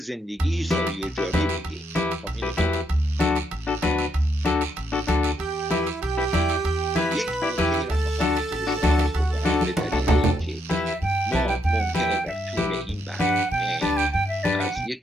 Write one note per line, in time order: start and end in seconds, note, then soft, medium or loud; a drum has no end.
0.39 0.90 E2 medium
0.39 high conga soft
0.39 high timbale medium
0.39 long guiro medium
0.71 0.87 E4 medium
0.71 0.87 G4 medium
0.71 0.88 B4 medium
0.71 high conga medium
0.71 high timbale medium
0.71 short guiro medium
0.87 high timbale medium
0.87 short guiro medium
1.02 1.27 B1 medium
1.02 high conga soft
1.02 high timbale medium
1.02 long guiro medium
1.18 1.23 E4 medium
1.18 1.23 G4 medium
1.18 1.24 B4 medium
1.33 1.58 E2 loud
1.33 1.55 E4 medium
1.33 1.55 G4 medium
1.33 1.56 B4 medium
1.33 high conga medium
1.33 high timbale medium
1.33 low timbale medium
1.33 short guiro medium
1.49 high timbale medium
1.49 short guiro medium
1.65 2.15 E2 medium
1.65 high conga soft
1.65 high timbale medium
1.65 long guiro medium
1.95 2.12 E4 medium
1.95 2.12 G4 medium
1.95 2.12 B4 medium
1.95 high conga medium
1.95 high timbale medium
1.95 short guiro medium
2.11 high timbale medium
2.11 short guiro medium
2.27 2.52 B1 medium
2.27 high conga soft
2.27 high timbale medium
2.27 long guiro medium
2.42 2.48 E4 medium
2.42 2.48 G4 medium
2.42 2.48 B4 medium
2.57 2.84 E2 medium
2.57 2.80 E4 medium
2.57 2.80 G4 medium
2.57 2.80 B4 medium
2.57 high conga medium
2.57 high timbale medium
2.57 low timbale medium
2.57 short guiro medium
2.73 high timbale medium
2.73 short guiro medium
2.89 3.40 D2 medium
2.89 high conga soft
2.89 high timbale medium
2.89 long guiro medium
3.19 3.37 D4 medium
3.19 3.37 F#4 medium
3.19 3.37 A4 medium
3.19 high conga medium
3.19 high timbale medium
3.19 short guiro medium
3.36 high timbale medium
3.36 short guiro medium
3.51 3.77 A1 medium
3.51 high conga soft
3.51 high timbale medium
3.51 long guiro medium
3.67 3.73 D4 medium
3.67 3.73 F#4 medium
3.67 3.73 A4 medium
3.82 4.08 D2 medium
3.82 4.05 D4 medium
3.82 4.05 F#4 medium
3.82 4.05 B4 medium
3.82 high conga medium
3.82 high timbale medium
3.82 low timbale medium
3.82 short guiro medium
3.98 high timbale medium
3.98 short guiro medium
4.14 4.64 D2 medium
4.14 high conga soft
4.14 high timbale medium
4.14 long guiro medium
4.45 4.62 D4 medium
4.45 4.62 F#4 medium
4.45 4.62 A4 medium
4.45 high conga medium
4.45 high timbale medium
4.45 short guiro medium
4.61 high timbale medium
4.61 short guiro medium
4.76 5.02 A1 medium
4.76 high conga soft
4.76 high timbale medium
4.76 long guiro medium
4.92 4.98 D4 medium
4.92 4.98 F#4 medium
4.92 4.98 A4 medium
5.07 5.33 D2 medium
5.07 5.30 D4 medium
5.07 5.30 F#4 medium
5.07 5.30 A4 medium
5.07 high conga medium
5.07 high timbale medium
5.07 short guiro medium
5.23 high timbale medium
5.23 short guiro medium
5.39 5.90 E2 medium
5.39 5.68 G4 medium
5.39 high conga soft
5.39 high timbale medium
5.39 long guiro medium
5.70 6.00 E4 medium
5.70 5.87 E4 medium
5.70 5.87 G4 medium
5.70 5.88 B4 medium
5.70 high conga medium
5.70 high timbale medium
5.70 short guiro medium
5.86 high timbale medium
5.86 short guiro medium
6.02 6.27 B1 medium
6.02 6.16 G4 medium
6.02 high conga soft
6.02 high timbale medium
6.02 long guiro medium
6.17 6.23 E4 medium
6.17 6.23 G4 medium
6.17 6.98 G4 loud
6.17 6.23 B4 medium
6.33 6.59 E2 medium
6.33 6.55 E4 medium
6.33 6.55 G4 medium
6.33 6.56 D5 medium
6.33 high conga medium
6.33 high timbale medium
6.33 short guiro medium
6.49 high timbale medium
6.49 short guiro medium
6.65 7.15 E2 medium
6.65 high conga soft
6.65 high timbale medium
6.65 long guiro medium
6.95 7.12 E4 medium
6.95 7.12 G4 medium
6.95 7.60 B4 loud
6.95 7.13 B4 medium
6.95 high conga medium
6.95 high timbale medium
6.95 short guiro medium
7.11 high timbale medium
7.11 short guiro medium
7.27 7.52 B1 medium
7.27 high conga soft
7.27 high timbale medium
7.27 long guiro medium
7.42 7.48 E4 medium
7.42 7.48 G4 medium
7.42 7.48 D5 medium
7.58 7.83 E2 loud
7.58 7.80 E4 medium
7.58 7.88 G4 medium
7.58 7.80 G4 medium
7.58 7.80 B4 medium
7.58 high conga medium
7.58 high timbale medium
7.58 short guiro medium
7.74 high timbale medium
7.74 short guiro medium
7.89 8.40 D2 medium
7.89 9.19 A4 loud
7.89 high conga soft
7.89 high timbale medium
7.89 long guiro medium
8.20 8.37 D4 medium
8.20 8.37 F#4 medium
8.20 8.37 A4 medium
8.20 high conga medium
8.20 high timbale medium
8.20 short guiro medium
8.36 high timbale medium
8.36 short guiro medium
8.52 8.77 A1 medium
8.52 high conga soft
8.52 high timbale medium
8.52 long guiro medium
8.67 8.73 D4 medium
8.67 8.73 F#4 medium
8.67 8.73 A4 medium
8.83 9.08 D2 medium
8.83 9.05 D4 medium
8.83 9.05 F#4 medium
8.83 9.05 A4 medium
8.83 high conga medium
8.83 high timbale medium
8.83 low timbale medium
8.83 short guiro medium
8.99 high timbale medium
8.99 short guiro medium
9.14 9.64 D2 medium
9.14 9.31 F#4 medium
9.14 high conga soft
9.14 high timbale medium
9.14 long guiro medium
9.30 9.74 A4 medium
9.45 9.62 D4 medium
9.45 9.62 F#4 medium
9.45 9.62 A4 medium
9.45 high conga medium
9.45 high timbale medium
9.45 short guiro medium
9.61 high conga medium
9.61 short guiro medium
9.77 9.89 A1 medium
9.77 9.91 F#4 medium
9.77 high conga medium
9.77 high timbale medium
9.77 long guiro medium
9.92 10.07 C2 medium
9.92 9.98 D4 medium
9.92 9.98 F#4 medium
9.92 9.98 A4 medium
9.92 10.06 A4 medium
9.92 low timbale medium
10.07 10.22 D2 medium
10.07 10.29 D4 medium
10.07 10.30 F#4 medium
10.07 10.37 A4 medium
10.07 10.30 A4 medium
10.07 low conga medium
10.07 low timbale loud
10.07 short guiro medium
10.24 10.38 E2 medium
10.24 low conga loud
10.24 low timbale medium
10.24 short guiro medium
10.39 10.89 E2 loud
10.39 high conga soft
10.39 long guiro medium
10.69 10.92 E4 medium
10.69 10.92 G4 medium
10.69 10.92 B4 medium
10.69 11.00 E5 medium
10.69 high conga medium
10.69 short guiro medium
10.86 short guiro medium
11.02 11.27 G2 medium
11.02 11.31 G5 medium
11.02 high conga soft
11.02 long guiro medium
11.32 11.58 B1 medium
11.32 11.54 E4 medium
11.32 11.54 G4 medium
11.32 11.55 B4 medium
11.32 11.48 A5 medium
11.32 high conga medium
11.32 short guiro medium
11.48 11.54 G5 medium
11.48 short guiro medium
11.64 12.14 E2 loud
11.64 11.82 G5 medium
11.64 high conga soft
11.64 long guiro medium
11.80 11.95 F#5 medium
11.95 12.17 E4 medium
11.95 12.17 G4 medium
11.95 12.17 B4 medium
11.95 12.25 G5 loud
11.95 high conga medium
11.95 short guiro medium
12.11 short guiro medium
12.26 12.52 G2 medium
12.26 12.70 E5 medium
12.26 high conga soft
12.26 long guiro medium
12.57 12.83 B1 loud
12.57 12.79 E4 medium
12.57 12.79 G4 medium
12.57 12.80 B4 medium
12.57 high conga medium
12.57 short guiro medium
12.73 short guiro medium
12.89 13.39 G2 loud
12.89 high conga soft
12.89 long guiro medium
13.19 13.42 D4 medium
13.19 13.42 G4 medium
13.19 13.42 B4 medium
13.19 13.49 F#5 loud
13.19 high conga medium
13.19 short guiro medium
13.36 short guiro medium
13.51 13.76 B2 medium
13.51 13.80 G5 medium
13.51 high conga soft
13.51 long guiro medium
13.81 14.08 D2 loud
13.81 14.04 D4 medium
13.81 14.04 G4 medium
13.81 14.04 B4 medium
13.81 13.98 A5 loud
13.81 high conga medium
13.81 short guiro medium
13.97 14.11 G5 loud
13.97 short guiro medium
14.12 14.64 G2 loud
14.12 14.27 G5 medium
14.12 high conga soft
14.12 long guiro medium
14.28 14.45 E5 medium
14.43 14.67 D4 medium
14.43 14.67 G4 medium
14.43 14.67 B4 medium
14.43 14.61 D5 medium
14.43 high conga medium
14.43 short guiro medium
14.60 14.77 F#5 medium
14.60 short guiro medium
14.75 14.88 B2 medium
14.75 14.88 G5 medium
14.75 high conga soft
14.75 long guiro medium